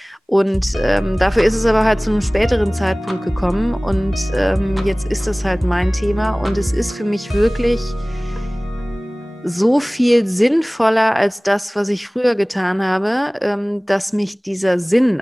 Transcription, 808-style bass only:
0.54 0.75 D#1 loud
0.75 1.16 D#1 loud
1.17 2.19 D#1 loud
2.23 2.44 D#1 loud
2.45 2.95 D#2 loud
3.29 3.73 D#1 loud
3.71 3.83 F#1 medium
3.82 3.92 D#1 loud
3.92 4.13 G#1 loud
4.13 4.47 G#1 loud
4.45 4.55 C2 loud
4.55 5.57 G#1 loud
5.61 5.82 A#1 loud
5.83 6.64 A#1 loud
6.67 6.88 A#1 loud
7.30 8.95 D#1 loud

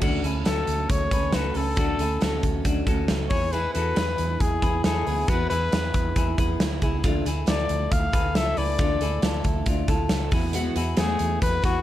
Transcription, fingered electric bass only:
0.02 0.20 D2 loud
0.24 0.42 D2 medium
0.46 0.64 D2 medium
0.68 0.86 D2 medium
0.90 1.08 D2 medium
1.11 1.29 D2 loud
1.34 1.52 C#2 medium
1.55 1.73 C#2 medium
1.77 1.95 D2 loud
1.99 2.17 D2 medium
2.22 2.40 D2 medium
2.43 2.61 D2 medium
2.65 2.83 D2 medium
2.86 3.05 D2 medium
3.09 3.27 C#2 medium
3.31 3.67 E2 medium
3.75 3.93 E2 medium
3.97 4.15 E2 medium
4.19 4.37 E2 medium
4.41 4.59 E2 medium
4.62 4.80 E2 loud
4.85 5.03 E2 medium
5.07 5.25 D2 medium
5.28 5.46 E2 loud
5.51 5.69 E2 medium
5.73 5.91 E2 medium
5.94 6.12 E2 medium
6.16 6.34 E2 medium
6.38 6.56 E2 medium
6.60 6.78 D2 medium
6.82 7.00 C#2 medium
7.04 7.22 D2 loud
7.25 7.44 D2 medium
7.47 7.66 D2 medium
7.70 7.88 D2 medium
7.92 8.10 D2 medium
8.13 8.31 D2 loud
8.35 8.53 C#2 medium
8.57 8.75 C#2 medium
8.79 8.97 D2 loud
9.01 9.19 D2 medium
9.22 9.41 D2 medium
9.45 9.63 D2 medium
9.66 9.85 D2 medium
9.88 10.07 D2 medium
10.10 10.29 C#2 medium
10.32 10.68 E2 medium
10.75 10.94 E2 loud
10.98 11.16 E2 medium
11.20 11.38 E2 medium
11.42 11.60 E2 loud
11.64 11.82 E2 loud

